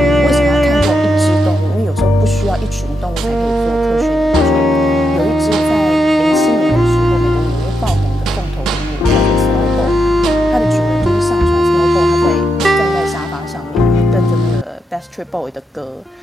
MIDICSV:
0, 0, Header, 1, 5, 480
1, 0, Start_track
1, 0, Key_signature, -3, "major"
1, 0, Tempo, 1176471
1, 1769, Time_signature, 4, 2, 24, 8
1, 5964, End_track
2, 0, Start_track
2, 0, Title_t, "Tenor saxophone"
2, 0, Program_c, 0, 66
2, 0, Note_on_c, 0, 62, 90
2, 351, Note_on_c, 0, 63, 85
2, 357, Note_off_c, 0, 62, 0
2, 670, Note_off_c, 0, 63, 0
2, 1315, Note_on_c, 0, 58, 71
2, 1638, Note_on_c, 0, 63, 89
2, 1644, Note_off_c, 0, 58, 0
2, 1799, Note_on_c, 0, 61, 81
2, 1805, Note_off_c, 0, 63, 0
2, 2115, Note_off_c, 0, 61, 0
2, 2118, Note_on_c, 0, 63, 94
2, 2758, Note_on_c, 0, 65, 88
2, 2764, Note_off_c, 0, 63, 0
2, 3076, Note_off_c, 0, 65, 0
2, 3713, Note_on_c, 0, 60, 69
2, 4030, Note_on_c, 0, 65, 93
2, 4036, Note_off_c, 0, 60, 0
2, 4190, Note_on_c, 0, 63, 78
2, 4196, Note_off_c, 0, 65, 0
2, 4510, Note_off_c, 0, 63, 0
2, 4512, Note_on_c, 0, 65, 88
2, 5120, Note_off_c, 0, 65, 0
2, 5160, Note_on_c, 0, 67, 87
2, 5350, Note_off_c, 0, 67, 0
2, 5964, End_track
3, 0, Start_track
3, 0, Title_t, "Grand piano"
3, 0, Program_c, 1, 0
3, 0, Control_c, 1, 64, 127
3, 0, Note_on_c, 1, 51, 55
3, 0, Note_on_c, 1, 53, 56
3, 0, Note_on_c, 1, 58, 48
3, 0, Note_on_c, 1, 67, 59
3, 799, Note_off_c, 1, 58, 0
3, 805, Note_on_c, 1, 58, 45
3, 821, Note_on_c, 1, 74, 51
3, 1762, Note_off_c, 1, 53, 0
3, 1765, Note_off_c, 1, 58, 0
3, 1768, Note_on_c, 1, 53, 50
3, 1769, Note_off_c, 1, 67, 0
3, 1771, Note_on_c, 1, 58, 51
3, 1773, Note_on_c, 1, 63, 52
3, 1774, Control_c, 1, 64, 0
3, 1775, Note_off_c, 1, 74, 0
3, 1775, Note_on_c, 1, 67, 64
3, 1776, Note_off_c, 1, 51, 0
3, 1841, Control_c, 1, 64, 127
3, 2575, Note_on_c, 1, 60, 43
3, 2581, Note_off_c, 1, 67, 0
3, 2581, Note_on_c, 1, 65, 42
3, 2587, Note_on_c, 1, 67, 51
3, 3669, Note_off_c, 1, 53, 0
3, 3676, Note_on_c, 1, 53, 55
3, 3683, Note_off_c, 1, 58, 0
3, 3689, Note_off_c, 1, 60, 0
3, 3690, Note_on_c, 1, 58, 56
3, 3692, Note_off_c, 1, 65, 0
3, 3694, Note_off_c, 1, 63, 0
3, 3695, Note_off_c, 1, 67, 0
3, 3697, Control_c, 1, 64, 0
3, 3706, Note_on_c, 1, 63, 52
3, 3718, Note_on_c, 1, 67, 65
3, 3757, Control_c, 1, 64, 127
3, 4978, Note_off_c, 1, 58, 0
3, 4984, Note_on_c, 1, 58, 48
3, 4998, Note_on_c, 1, 62, 49
3, 5604, Note_off_c, 1, 53, 0
3, 5610, Note_on_c, 1, 53, 51
3, 5612, Note_off_c, 1, 58, 0
3, 5613, Note_on_c, 1, 56, 45
3, 5617, Control_c, 1, 64, 0
3, 5619, Note_off_c, 1, 62, 0
3, 5619, Note_off_c, 1, 63, 0
3, 5621, Note_on_c, 1, 60, 44
3, 5625, Note_off_c, 1, 67, 0
3, 5629, Note_on_c, 1, 65, 52
3, 5678, Control_c, 1, 64, 127
3, 5964, Note_off_c, 1, 53, 0
3, 5964, Note_off_c, 1, 56, 0
3, 5964, Note_off_c, 1, 60, 0
3, 5964, Note_off_c, 1, 65, 0
3, 5964, End_track
4, 0, Start_track
4, 0, Title_t, "Upright bass"
4, 0, Program_c, 2, 32
4, 0, Note_on_c, 2, 36, 79
4, 313, Note_off_c, 2, 36, 0
4, 323, Note_on_c, 2, 43, 73
4, 789, Note_off_c, 2, 43, 0
4, 810, Note_on_c, 2, 31, 81
4, 1753, Note_off_c, 2, 31, 0
4, 1769, Note_on_c, 2, 39, 80
4, 2713, Note_off_c, 2, 39, 0
4, 2729, Note_on_c, 2, 34, 78
4, 3194, Note_off_c, 2, 34, 0
4, 3207, Note_on_c, 2, 31, 70
4, 3674, Note_off_c, 2, 31, 0
4, 3693, Note_on_c, 2, 32, 80
4, 4317, Note_off_c, 2, 32, 0
4, 4334, Note_on_c, 2, 34, 61
4, 4482, Note_off_c, 2, 34, 0
4, 4494, Note_on_c, 2, 31, 67
4, 4642, Note_off_c, 2, 31, 0
4, 4653, Note_on_c, 2, 39, 84
4, 5596, Note_off_c, 2, 39, 0
4, 5616, Note_on_c, 2, 34, 81
4, 5964, Note_off_c, 2, 34, 0
4, 5964, End_track
5, 0, Start_track
5, 0, Title_t, "Drums"
5, 335, Note_on_c, 9, 25, 36
5, 335, Note_on_c, 9, 38, 47
5, 335, Note_on_c, 9, 44, 53
5, 376, Note_off_c, 9, 38, 0
5, 376, Note_off_c, 9, 44, 0
5, 813, Note_off_c, 9, 25, 0
5, 813, Note_on_c, 9, 25, 41
5, 1290, Note_off_c, 9, 25, 0
5, 1290, Note_on_c, 9, 25, 34
5, 1290, Note_on_c, 9, 38, 44
5, 1290, Note_on_c, 9, 44, 50
5, 1330, Note_off_c, 9, 38, 0
5, 1330, Note_off_c, 9, 44, 0
5, 1771, Note_off_c, 9, 25, 0
5, 1771, Note_on_c, 9, 25, 33
5, 1771, Note_on_c, 9, 38, 33
5, 1812, Note_off_c, 9, 38, 0
5, 2250, Note_off_c, 9, 25, 0
5, 2250, Note_on_c, 9, 25, 36
5, 2250, Note_on_c, 9, 38, 49
5, 2250, Note_on_c, 9, 44, 55
5, 2291, Note_off_c, 9, 38, 0
5, 2291, Note_off_c, 9, 44, 0
5, 2730, Note_off_c, 9, 25, 0
5, 2730, Note_on_c, 9, 25, 35
5, 3208, Note_on_c, 9, 44, 48
5, 3249, Note_off_c, 9, 44, 0
5, 3369, Note_on_c, 9, 38, 58
5, 3410, Note_off_c, 9, 38, 0
5, 3532, Note_on_c, 9, 38, 83
5, 3573, Note_off_c, 9, 38, 0
5, 3692, Note_on_c, 9, 36, 72
5, 3693, Note_off_c, 9, 25, 0
5, 3693, Note_on_c, 9, 25, 42
5, 3693, Note_on_c, 9, 49, 74
5, 3733, Note_off_c, 9, 36, 0
5, 3734, Note_off_c, 9, 49, 0
5, 4175, Note_off_c, 9, 25, 0
5, 4175, Note_on_c, 9, 25, 37
5, 4175, Note_on_c, 9, 38, 46
5, 4175, Note_on_c, 9, 44, 47
5, 4216, Note_off_c, 9, 38, 0
5, 4216, Note_off_c, 9, 44, 0
5, 4657, Note_off_c, 9, 25, 0
5, 4657, Note_on_c, 9, 25, 36
5, 5140, Note_off_c, 9, 25, 0
5, 5140, Note_on_c, 9, 25, 43
5, 5140, Note_on_c, 9, 38, 49
5, 5140, Note_on_c, 9, 44, 53
5, 5180, Note_off_c, 9, 38, 0
5, 5180, Note_off_c, 9, 44, 0
5, 5620, Note_off_c, 9, 25, 0
5, 5620, Note_on_c, 9, 25, 36
5, 5964, Note_off_c, 9, 25, 0
5, 5964, End_track
0, 0, End_of_file